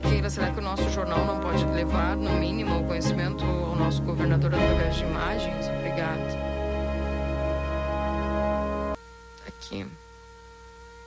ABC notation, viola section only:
X:1
M:3/4
L:1/8
Q:1/4=81
K:none
V:1 name="Viola section"
_E E E E E E | ^D D D D D D | E6- | E6 |]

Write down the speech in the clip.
Keila. Será que o nosso jornal não pode levar, no mínimo, o conhecimento ao nosso governador através de imagens? Obrigado. Aqui.